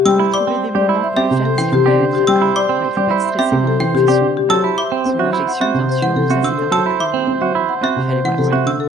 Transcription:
<<
  \new Staff \with { instrumentName = "Xylophone" } { \time 4/4 \key a \dorian \tempo 4 = 108 e'''16 r16 d'''16 r4 r16 e''16 r8 g''16 r4 | e'''16 r16 d'''16 r4 r16 e''16 r8 g''16 r4 | e'''16 r16 d'''16 r4 r16 e''16 r8 fis''16 r8 e'''16 r16 | e'''16 r16 d'''16 r4 r16 e''16 r8 fis''16 r8 e'''16 r16 | }
  \new Staff \with { instrumentName = "Marimba" } { \time 4/4 \key a \dorian g''16 r16 d''16 r8 d''16 r16 e''16 r8 a'16 r16 g'16 d''16 r16 g'16 | g''16 r16 d''16 r8 d''16 r16 e''16 r8 a'16 r16 g'16 d''16 r16 g'16 | a''16 r16 e''16 r16 c''16 e''16 r16 fis''16 r8 c''16 r16 a'16 e''16 r16 a'16 | a''16 r16 e''16 r16 c''16 e''16 r16 fis''16 r8 c''16 r16 a'16 e''16 r16 a'16 | }
  \new Staff \with { instrumentName = "Oboe" } { \time 4/4 \key a \dorian c''1~ | c''2.~ c''8. r16 | c''1~ | c''2.~ c''8. r16 | }
  \new Staff \with { instrumentName = "Clean electric guitar" } { \time 4/4 \key a \dorian r16 e'16 r16 c'16 r16 g'16 e'16 r16 g'16 r4 g'16 r8 | r16 e'16 r16 c'16 r16 g'16 e'16 r16 g'16 r4 g'16 r8 | a'16 e'16 r16 c'16 r16 fis'16 e'16 r16 fis'16 r4 fis'16 r8 | a'16 e'16 r16 c'16 r16 fis'16 e'16 r16 fis'16 r4 fis'16 r8 | }
  \new Staff \with { instrumentName = "Grand piano" } { \clef bass \time 4/4 \key a \dorian g16 r4 g16 r8 c'16 c16 r16 e16 c16 c'16 d16 r16 | g16 r4 g16 r8 c'16 c16 r16 e16 c16 c'16 d16 r16 | fis16 r8. c'16 fis16 r8 c'16 c16 r16 e16 c16 c'16 d16 r16 | fis16 r8. c'16 fis16 r8 c'16 c16 r16 e16 c16 c'16 d16 r16 | }
>>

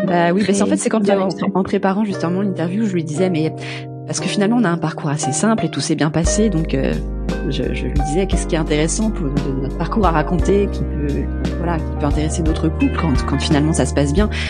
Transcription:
<<
  \new Staff \with { instrumentName = "Five-string banjo" } { \time 6/8 \key ees \major \tempo 4. = 58 d''4. f''4 r8 | r2. | r4. g''8 f''4 | ees''4. c''4 g''8 |
f''4 r2 | r2. | r2. | }
  \new Staff \with { instrumentName = "Clean electric guitar" } { \time 6/8 \key ees \major r2. | r2. | r2. | r2. |
r2. | r2. | r8 c''16 <g' bes'>16 <ees' g'>16 <d' f'>4. r16 | }
  \new Staff \with { instrumentName = "Tine electric piano" } { \time 6/8 \key ees \major << { r2. | r2. | r2. | r2. |
r2 r16 <f' d''>16 <aes' f''>16 <f' d''>16~ | <f' d''>16 r4. r16 <d'' bes''>16 <bes' g''>16 f''16 <g' ees''>16~ | <g' ees''>16 r2 r8. | } \\ { <g d' f' aes' b'>4 r8 <g d' f' aes' b'>4 r8 | <c c' ees' bes' d''>4 r8 <c c' ees' bes' f''>4 r8 | <ees ees' f' g' c'' d''>4 r8 <ees ees' f' g' d''>4 r8 | <aes ees' g' bes' ces'' c''>4 r8 <aes ees' g' bes' c''>4 r8 |
<g d' f' aes' b'>4 r8 <g d' f' aes' b'>4 r8 | <c c' d' ees' bes' d''>4 r8 <c c' ees' bes' des'' d''>4 r8 | <ees bes f' g' d''>4 r8 <ees bes f' ges' g' d''>4 r8 | } >> }
  \new Staff \with { instrumentName = "Analog synth pad" } { \time 6/8 \key ees \major << { r2. | r2. | r2. | <bes g'>2. |
<f' aes'>2. | <bes ees'>2. | <g f'>2. | } \\ { r2. | r2. | r2. | c2. |
b,2. | c2.~ | c2. | } >> }
  \new Staff \with { instrumentName = "Analog synth bass" } { \clef bass \time 6/8 \key ees \major r2. | r2. | r2. | aes,,2 bes,,8 ges,,8 |
g,,2. | c,2 d,8 d,8 | ees,2. | }
  \new DrumStaff \with { instrumentName = "Drums" } \drummode { \time 6/8 r4. r4. | r4. r4. | r4. r4. | <hh bd>8 hh8 hh8 <hh sn>8 hh8 <hh bd>8 |
<hh bd>8 hh8 hh8 <hh sn>8 hh8 <hh bd>8 | <hh bd>8 hh8 hh8 <hh sn>8 hh8 <hh bd>8 | <hh bd>8 hh8 <hh bd>8 <hh sn>8 hh8 <hh bd>8 | }
>>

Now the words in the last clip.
Bah oui, en fait c'est quand en, en, préparant justement l'interview, je lui disais mais parce que finalement on a un parcours assez simple et tout s'est bien passé, donc euh, je, je, lui disais qu'est-ce qui est intéressant pour, de notre parcours à raconter, qui peut voilà, qui peut intéresser d'autres couples quand, quand finalement ça se passe bien.